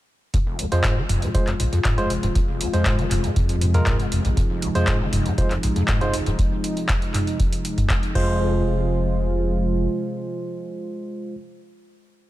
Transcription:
0.34 sub bass F1, acid bass F2, analog synth pad C3 F3 G#3 F4, kick, closed hi-hat
0.47 acid bass F1
0.59 acid bass F2, open hi-hat
0.72 acid bass F2, tine electric piano G#3 F4 C5, closed hi-hat
0.84 kick, clap, closed hi-hat
0.97 sub bass F1, acid bass F3
1.09 sub bass D#1, acid bass F1, mid tom, open hi-hat
1.22 acid bass C3, closed hi-hat
1.34 acid bass A#2, tine electric piano G#3 F4 C5, kick, open hi-hat
1.47 acid bass F2, clap, closed hi-hat
1.60 sub bass A#1, acid bass G#2, open hi-hat
1.73 acid bass F2, closed hi-hat
1.85 acid bass G#2, kick, clap, closed hi-hat
1.98 acid bass F2, tine electric piano G#3 F4 C5, closed hi-hat, mid tom
2.10 acid bass F1, open hi-hat
2.23 sub bass D#1, acid bass G2, closed hi-hat
2.35 acid bass F2, kick, closed hi-hat
2.48 acid bass F1
2.61 acid bass F2, open hi-hat
2.73 acid bass F2, tine electric piano G#3 F4 C5, closed hi-hat
2.86 kick, clap, closed hi-hat
2.99 sub bass F1, acid bass F3, closed hi-hat
3.11 sub bass D#1, acid bass F1, clap, mid tom, open hi-hat
3.24 acid bass C3, closed hi-hat
3.36 sub bass F2, acid bass A#2, kick, closed hi-hat
3.49 acid bass F2, open hi-hat
3.61 acid bass G#2, open hi-hat
3.74 acid bass F2, tine electric piano G#3 F4 A#4, closed hi-hat, mid tom
3.86 sub bass C2, acid bass G#2, kick, clap, closed hi-hat
4.00 acid bass F2, closed hi-hat
4.12 acid bass F1, sub bass F2, open hi-hat
4.25 sub bass A#1, acid bass G2, closed hi-hat
4.37 sub bass F1, acid bass F2, analog synth pad D#4, kick, closed hi-hat
4.50 acid bass F1
4.62 acid bass F2, open hi-hat
4.75 acid bass F2, tine electric piano G#3 F4 C5, closed hi-hat
4.87 acid bass G#2, kick, clap, closed hi-hat
5.00 sub bass F1, acid bass F3
5.13 sub bass D#1, acid bass F1, mid tom, open hi-hat
5.26 acid bass C3, closed hi-hat
5.38 acid bass A#2, tine electric piano G#3 F4 C5, kick, open hi-hat
5.51 acid bass F2, clap, closed hi-hat
5.63 sub bass A#1, acid bass G#2, open hi-hat
5.76 acid bass F2, closed hi-hat
5.88 acid bass G#2, kick, clap, closed hi-hat
6.01 acid bass F2, tine electric piano G#3 F4 C5, closed hi-hat, mid tom
6.14 acid bass F1, open hi-hat
6.26 sub bass D#1, acid bass G2, closed hi-hat
6.39 kick, closed hi-hat
6.64 open hi-hat
6.77 closed hi-hat
6.89 kick, clap, closed hi-hat
7.02 closed hi-hat
7.14 clap, mid tom, open hi-hat
7.27 closed hi-hat
7.40 kick, closed hi-hat
7.53 open hi-hat
7.65 open hi-hat
7.78 kick, closed hi-hat, mid tom
7.90 kick, clap, closed hi-hat
8.03 closed hi-hat
8.15 sub bass F1, acid bass F2, analog synth pad C3 F3 G#3 F4, tine electric piano G#3 F4 C5, kick, crash

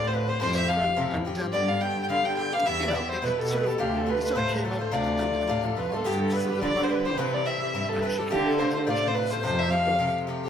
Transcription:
Already playing: bouzouki A2 D3 C4 F4, harp G4 A4 D5 E5
0.00 cello A2
0.07 accordion C5, harp C5, fiddle C5
0.12 bouzouki A2 D3 C4 F4, harp B4, fiddle B4, accordion B4
0.27 bouzouki D3 C4 F4, harp C5, fiddle C5, accordion C5
0.40 cello F2, bouzouki A2 F3 C4 G4, harp C5, accordion C5, fiddle C5
0.56 fiddle E5, harp E5
0.68 bouzouki A2 F3 C4 G4, fiddle F5, harp F5, accordion F5
0.84 bouzouki F3 C4 G4
0.96 bouzouki A2 F3 C4 G4, cello C3, accordion E5
1.13 cello E2
1.25 cello F2, bouzouki A2 F3 C4 G4
1.40 cello G2, bouzouki F3 C4 G4
1.53 bouzouki G2 D3 B3 G4, cello G2, fiddle D5, accordion D5, harp D5
1.69 fiddle F5, accordion F5
1.81 bouzouki G2 D3 B3 G4, fiddle G5, harp G5, accordion G5
2.03 harp G5, accordion G5, fiddle G5
2.09 bouzouki G2 D3 B3 G4, cello D3, fiddle F5, harp F5, accordion F5
2.24 cello D3, harp G5, fiddle G5, accordion G5
2.34 bouzouki G2, accordion F5 G5, harp G5, fiddle G5
2.38 bouzouki D3 B3 G4
2.52 bouzouki D3 B3 G4, harp F5, fiddle F5, accordion F5
2.65 cello E2, bouzouki G2 E3 B3 G4, accordion E5, fiddle E5, harp E5
2.88 fiddle D5, harp D5, accordion D5
2.93 bouzouki G2 E3 B3 G4, harp E5, accordion E5, fiddle E5
3.09 fiddle C5, accordion C5
3.22 bouzouki G2 E3 B3 G4, cello B2, accordion B4, harp B4, fiddle B4
3.38 cello B2, fiddle A4, accordion A4, harp A4
3.50 bouzouki G2 E3 B3 G4, fiddle B4, accordion B4, harp B4
3.66 bouzouki E3 B3 G4, accordion A4, harp A4, fiddle A4
3.78 cello D2, bouzouki C3 D3 A3 F4, accordion G4, fiddle G4, harp G4
3.96 fiddle A4, accordion A4, harp A4
4.06 bouzouki C3 D3 A3 F4, accordion B4, fiddle B4, harp B4
4.22 bouzouki D3 A3 F4, fiddle B4, accordion B4, harp B4
4.35 cello A2, bouzouki C3 D3 A3 F4, accordion C5, harp C5, fiddle C5
4.51 cello A2, harp B4, accordion B4, fiddle B4
4.63 bouzouki C3 D3 A3 F4, harp A4, accordion A4, fiddle A4
4.79 bouzouki D3 A3 F4, harp C5, accordion C5, fiddle C5
4.92 cello D2, bouzouki C3 D3 A3 F4, harp D5, fiddle D5, accordion D5
5.20 bouzouki C3 D3 A3 F4
5.47 cello A2, bouzouki C3 D3 A3 F4
5.63 cello A2, harp A4, accordion A4, fiddle A4
5.76 cello F2, bouzouki C3 D3 A3 F4, harp B4, accordion B4, fiddle B4
5.89 cello G2, bouzouki F4, harp A4, fiddle B4
5.93 bouzouki D3 A3, accordion A4, fiddle A4
6.04 bouzouki G2 D3 B3 G4, cello G2, harp G4, fiddle G4, accordion G4
6.21 harp A4, fiddle A4, accordion A4
6.32 bouzouki G2 D3 B3 G4, fiddle B4, harp B4, accordion B4
6.48 bouzouki D3 B3 G4, harp B4, fiddle B4, accordion B4
6.61 bouzouki G2 D3 B3 G4, cello D3, fiddle D5, accordion D5, harp D5
6.68 accordion D5
6.74 cello D3, accordion D5
6.84 fiddle C5, accordion C5, harp C5
6.89 bouzouki G2 D3 B3 G4, accordion B4, fiddle B4, harp B4
7.05 bouzouki D3 B3 G4, fiddle C5, accordion C5, harp C5
7.17 bouzouki G2 E3 C4 G4, cello C3, fiddle B4, accordion B4, harp B4
7.33 accordion D5, fiddle D5, harp D5
7.46 bouzouki G2 E3 C4 G4, fiddle E5, accordion E5, harp E5
7.62 bouzouki E3 C4 G4
7.73 bouzouki G2 E3 C4 G4, cello G2
7.89 cello G2, harp A4, fiddle A4
8.01 bouzouki G2 E3 C4 G4, accordion B4, fiddle B4, harp B4
8.18 bouzouki E3 C4 G4, fiddle A4, accordion A4, harp A4
8.30 bouzouki C3 D3 A3 F4, cello D3, fiddle G4, accordion G4, harp G4
8.46 fiddle A4, accordion A4
8.58 bouzouki C3 D3 A3 F4, fiddle C5, accordion C5, harp C5
8.74 bouzouki D3 A3 F4, accordion C5, fiddle C5
8.87 cello A2, bouzouki C3 D3 A3 F4, fiddle D5, accordion D5, harp D5
9.03 cello A2
9.08 fiddle C5
9.14 bouzouki C3 D3 A3 F4, fiddle B4, harp B4, accordion B4
9.30 bouzouki D3 A3 F4, harp C5, fiddle C5, accordion C5
9.43 cello F2, bouzouki C3 F3 A3 G4, accordion C5, harp C5, fiddle C5
9.59 fiddle E5, harp E5
9.71 bouzouki C3 F3 A3 G4, fiddle F5, accordion F5, harp F5
9.87 bouzouki F3 A3 G4
9.99 bouzouki C3 F3 A3 G4, cello C3
10.16 cello C3
10.27 bouzouki C3 F3 A3 G4
10.44 bouzouki A3 G4

